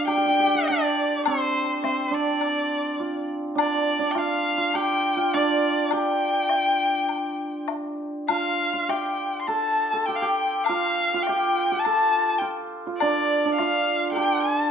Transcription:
Already playing: hammered dulcimer D4 F4
0.07 hammered dulcimer G4, erhu G5, high woodblock
0.17 hammered dulcimer G4
0.26 hammered dulcimer G4
0.31 hammered dulcimer G4
0.40 hammered dulcimer G4
0.47 hammered dulcimer G4
0.55 hammered dulcimer G4
0.67 hammered dulcimer D4, erhu D5
1.26 hammered dulcimer C4, erhu C5, high woodblock
1.83 hammered dulcimer C4, erhu C5, low woodblock
2.11 hammered dulcimer D4, erhu D5
2.41 high woodblock
3.00 hammered dulcimer F4
3.55 hammered dulcimer D4, erhu D5, high woodblock
3.99 hammered dulcimer D4
4.11 erhu G5
4.15 hammered dulcimer F4, erhu F5, low woodblock
4.58 hammered dulcimer F4
4.74 hammered dulcimer G4, erhu G5, high woodblock
5.17 hammered dulcimer F4
5.34 hammered dulcimer D4, erhu D5
5.91 hammered dulcimer G4, erhu G5, high woodblock
6.49 low woodblock
7.09 high woodblock
7.68 high woodblock, low woodblock
8.28 hammered dulcimer F4, erhu F5, high woodblock
8.73 hammered dulcimer F4
8.89 hammered dulcimer G4, erhu G5, low woodblock
9.41 erhu C6
9.47 hammered dulcimer A4, erhu A5, high woodblock
9.93 hammered dulcimer A4
10.05 hammered dulcimer G4, erhu G5
10.16 erhu F5 G5
10.22 hammered dulcimer G4
10.60 erhu F5 G5
10.66 hammered dulcimer F4, high woodblock
11.14 hammered dulcimer F4
11.22 erhu G5
11.27 hammered dulcimer G4, low woodblock
11.72 hammered dulcimer G4
11.79 erhu A5
11.85 hammered dulcimer A4, high woodblock
12.38 hammered dulcimer F4, erhu G5
12.87 hammered dulcimer F4
12.97 erhu D5, high woodblock
13.02 hammered dulcimer D4
13.45 hammered dulcimer D4
13.54 erhu F5
13.58 hammered dulcimer F4, low woodblock
14.11 hammered dulcimer A4, erhu G5
14.16 hammered dulcimer G4, high woodblock
14.40 erhu A5

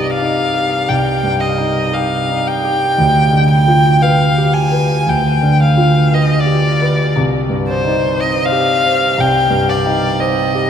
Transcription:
Already playing: grand piano C2 G2 D#4 G4, violin D#5
0.12 violin F5
0.20 grand piano D#4
0.54 grand piano G4
0.89 grand piano C2, violin G5
1.23 grand piano G2
1.40 violin D#5
1.58 grand piano D#4
1.92 grand piano G4, violin F5
2.29 grand piano D#4
2.47 violin G5
2.64 grand piano G4
2.98 grand piano D2
3.32 grand piano D3
3.50 violin G5
3.68 grand piano F4
4.02 grand piano B4, violin F5
4.38 grand piano G4
4.53 violin G#5
4.72 grand piano B4
5.07 grand piano D2, violin G5
5.42 grand piano D3
5.62 violin F5
5.77 grand piano F4
6.13 grand piano B4, violin D#5
6.39 violin D5
6.46 grand piano G4
6.81 grand piano B4
7.16 grand piano C2
7.49 grand piano G2
7.69 violin C5
7.85 grand piano D#4
8.18 grand piano C5, violin D#5
8.45 violin F5
8.52 grand piano G4
8.85 grand piano C5
9.18 grand piano C2, violin G5
9.50 grand piano G2
9.69 violin D5
9.86 grand piano D#4
10.20 grand piano C5, violin D#5
10.55 grand piano G4

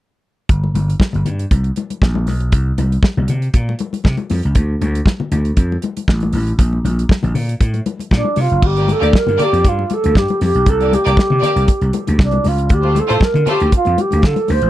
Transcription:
0.49 slap bass G1, kick, closed hi-hat
0.64 muted conga
0.74 slap bass G1, closed hi-hat, high conga
0.90 closed hi-hat
1.00 kick, snare, muted conga, high conga
1.13 slap bass G1, closed hi-hat, low conga
1.26 slap bass G2, closed hi-hat, low conga
1.39 closed hi-hat
1.51 slap bass C2, kick, closed hi-hat, muted conga
1.64 closed hi-hat
1.76 closed hi-hat, high conga
1.90 closed hi-hat, high conga
2.02 slap bass A#1, kick, snare
2.15 muted conga, high conga
2.27 slap bass B1, snare, open hi-hat, high conga
2.40 closed hi-hat
2.52 slap bass C2, kick, closed hi-hat
2.78 slap bass C2, closed hi-hat, high conga
2.92 closed hi-hat
3.03 kick, snare, high conga
3.17 slap bass C2, low conga
3.28 slap bass C3, closed hi-hat, low conga
3.42 closed hi-hat
3.54 slap bass A#2, kick, closed hi-hat, muted conga
3.69 muted conga
3.79 closed hi-hat, high conga
3.93 closed hi-hat, high conga
4.04 slap bass C3, kick, snare, muted conga
4.17 closed hi-hat, high conga
4.30 slap bass F2, snare, open hi-hat, high conga
4.43 slap bass C#2, closed hi-hat
4.55 slap bass D2, kick, closed hi-hat
4.81 slap bass D2, closed hi-hat, high conga
4.95 closed hi-hat
5.06 kick, snare, high conga
5.20 muted conga, low conga
5.32 slap bass D2, closed hi-hat, low conga
5.45 closed hi-hat
5.57 slap bass F2, kick, closed hi-hat
5.72 muted conga
5.82 closed hi-hat, high conga
5.97 closed hi-hat, high conga
6.08 slap bass A1, kick, snare
6.20 closed hi-hat, high conga
6.33 slap bass A1, open hi-hat, high conga
6.47 closed hi-hat
6.59 slap bass A#1, kick, closed hi-hat, muted conga
6.73 muted conga
6.84 slap bass A#1, closed hi-hat, high conga
6.99 closed hi-hat
7.09 kick, snare, high conga
7.23 slap bass A#1, closed hi-hat, muted conga, low conga
7.34 slap bass A#2, open hi-hat, low conga
7.49 closed hi-hat
7.61 slap bass A2, kick, closed hi-hat, muted conga
7.74 closed hi-hat, muted conga
7.86 closed hi-hat, high conga
7.99 closed hi-hat, high conga
8.11 slap bass A#2, alto flute D4, kick, snare, muted conga
8.24 high conga
8.36 slap bass C3, alto flute F4, open hi-hat, high conga
8.50 slap bass F#1, closed hi-hat
8.62 slap bass G1, alto flute G4, kick, crash
8.76 violin section A#3 G4 D5, closed hi-hat, muted conga
8.88 alto flute A4, closed hi-hat, high conga
9.00 slap bass D2, violin section A#3 G4 D5, closed hi-hat
9.13 alto flute A#4, muted slap bass stroke, kick, snare, high conga
9.27 slap bass G2, closed hi-hat, muted conga, low conga
9.37 violin section A#3 G4 D5, closed hi-hat, low conga
9.43 alto flute G4
9.53 slap bass F2, closed hi-hat
9.64 slap bass G2, alto flute F4, kick, closed hi-hat
9.79 muted conga
9.90 alto flute A4, closed hi-hat, high conga
10.04 slap bass D2, closed hi-hat, high conga
10.15 slap bass G2, alto flute G4, kick, snare, muted conga
10.28 closed hi-hat, muted conga, high conga
10.41 slap bass F2, alto flute G4, snare, open hi-hat, high conga
10.55 slap bass B1, closed hi-hat
10.66 slap bass C2, alto flute A4, kick, closed hi-hat, muted conga
10.80 violin section A#3 G4 D5, closed hi-hat, muted conga
10.93 alto flute G4, closed hi-hat, high conga
11.04 slap bass C2, violin section A#3 G4 D5, closed hi-hat
11.17 muted slap bass stroke, kick, snare, muted conga, high conga
11.30 slap bass C3, low conga
11.40 violin section A#3 G4 D5, closed hi-hat, low conga
11.56 slap bass C2, closed hi-hat
11.68 kick, closed hi-hat, muted conga
11.81 slap bass C2, closed hi-hat
11.93 closed hi-hat, high conga
12.07 slap bass D2, closed hi-hat, high conga
12.18 slap bass C2, alto flute D4, kick, snare, muted conga
12.31 closed hi-hat, muted conga, high conga
12.44 slap bass C#2, alto flute F4, snare, open hi-hat, high conga
12.58 closed hi-hat
12.69 slap bass D2, alto flute G4, kick, closed hi-hat
12.82 violin section A3 F4 C5, muted conga
12.95 alto flute A4, closed hi-hat, high conga
13.08 slap bass A2, violin section A3 F4 C5, closed hi-hat
13.20 alto flute A#4, muted slap bass stroke, kick, snare, muted conga, high conga
13.34 slap bass D3, closed hi-hat, low conga
13.46 violin section A3 F4 C5, alto flute G4, closed hi-hat, low conga
13.60 slap bass D2, closed hi-hat
13.72 alto flute F4, kick, closed hi-hat, muted conga
13.85 slap bass F2, closed hi-hat, muted conga
13.98 alto flute G4, closed hi-hat, high conga
14.11 slap bass D2, closed hi-hat, high conga
14.22 slap bass D3, alto flute A4, kick, snare, muted conga
14.36 closed hi-hat, muted conga, high conga
14.48 slap bass D2, alto flute C5, snare, open hi-hat, high conga
14.62 slap bass A1, closed hi-hat

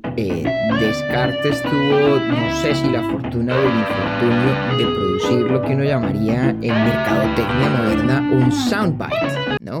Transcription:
0.04 upright bass E1, clean electric guitar E2 B2
0.30 upright bass G#1, clean electric guitar E2 B2
0.44 upright bass B1, clean electric guitar E2 C#3, electric slide guitar E5
0.69 upright bass C#2, clean electric guitar E2 C#3, electric slide guitar D5
0.83 upright bass D2, clean electric guitar E2 B2
1.09 upright bass C#2, clean electric guitar E2 B2
1.23 upright bass G#1, clean electric guitar E2 C#3
1.49 upright bass B1, clean electric guitar E2 C#3, electric slide guitar D5
1.64 upright bass E1, clean electric guitar E2 B2, electric slide guitar B4
1.90 upright bass G#1, clean electric guitar E2 B2, electric slide guitar G4
2.03 upright bass B1, clean electric guitar E2 C#3, electric slide guitar E4
2.30 upright bass C#2, clean electric guitar E2 C#3, electric slide guitar E4
2.44 upright bass D2, clean electric guitar E2 B2
2.69 upright bass C#2, clean electric guitar E2 B2
2.84 upright bass G#1, clean electric guitar E2 C#3
3.09 upright bass B1, clean electric guitar E2 C#3
3.24 upright bass E1, clean electric guitar E2 B2
3.50 upright bass E1, electric slide guitar B4 D5
3.64 upright bass G#1, clean electric guitar E2 C#3, electric slide guitar B4 D5
3.89 upright bass G#1, clean electric guitar E2 B2, electric slide guitar B4 D5
4.03 upright bass A1, clean electric guitar E2 B2, electric slide guitar D4 B4
4.29 upright bass A1, electric slide guitar D4 B4
4.44 upright bass C#2, clean electric guitar E2 C#3, electric slide guitar D4 B4
4.69 upright bass C#2, clean electric guitar E2 B2, electric slide guitar G#4
4.84 upright bass E1, clean electric guitar E2 B2
5.08 upright bass E1
5.20 upright bass G#1, clean electric guitar E2, upright piano D4 A#4
5.24 clean electric guitar C#3, upright piano B4
5.49 upright bass G#1, clean electric guitar E2 B2, upright piano B4 D5
5.63 upright bass A1, clean electric guitar E2 B2, upright piano G#4 E5
5.85 upright bass A1, upright piano D#5
5.89 upright piano E5
6.02 upright bass C#2, clean electric guitar E2 C#3
6.28 upright bass C#2, clean electric guitar E2 B2
6.42 upright bass A1, clean electric guitar A2 E3
6.69 upright bass A1, electric slide guitar G4 E5
6.82 upright bass C#2, clean electric guitar A2 F#3, electric slide guitar G4 E5
7.08 upright bass C#2, clean electric guitar A2 E3, electric slide guitar G4 E5
7.22 upright bass D2, clean electric guitar A2 E3, electric slide guitar G4 B4
7.48 upright bass D2, electric slide guitar G4 B4
7.61 upright bass F#2, clean electric guitar A2 F#3, electric slide guitar G4 B4
7.87 upright bass D2, clean electric guitar A2 E3, electric slide guitar D4
8.01 upright bass E1, clean electric guitar E2 B2
8.28 upright bass E1
8.41 upright bass G#1, clean electric guitar E2 C#3
8.67 upright bass G#1, clean electric guitar E2 B2
8.81 upright bass A1, clean electric guitar E2 B2
9.07 upright bass A1
9.12 electric slide guitar E5
9.21 upright bass C#2, clean electric guitar E2 C#3, electric slide guitar C#5
9.37 electric slide guitar B4
9.46 upright bass C#2, clean electric guitar E2 B2, electric slide guitar G#4

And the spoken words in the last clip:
eh, Descartes tuvo, no sé si la fortuna o el infortunio de producir lo que uno llamaría en mercadotecnia moderna un soundbite. ¿no?